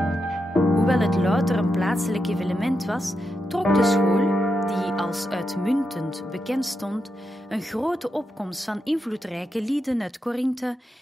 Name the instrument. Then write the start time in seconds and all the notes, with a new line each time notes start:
felt piano
Already playing: F2 D#3 A3 D5 D#5 F5 G5
0.55 G2 F3 A#3
3.65 G3
3.69 D4
3.74 A4
3.78 A#4
3.82 F5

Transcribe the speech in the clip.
Hoewel het louter een plaatselijk evenement was, trok de school, die als uitmuntend bekend stond, een grote opkomst van invloedrijke lieden uit Korinthe